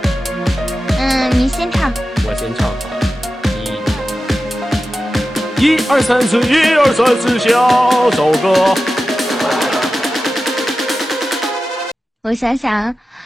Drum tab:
HH |--x---x---x---x-|--x---x---x---x-|--x---x---x--xx-|--x---o---x---x-|
SD |o---o---o---o---|o---o---o---o---|o---o---o---o---|o-o-o-o-o-o-o-o-|
BD |o---o---o---o---|o---o---o---o---|o---o---o---o---|o---o---o---o---|

HH |--x---o---x---x-|--x---o---x---x-|--x---o---x-----|
SD |o-o-o-o-o-o-o-o-|oooooooooooooooo|oooooooooooo----|
BD |o---o---o---o---|o---o---o---o---|o---o---o-------|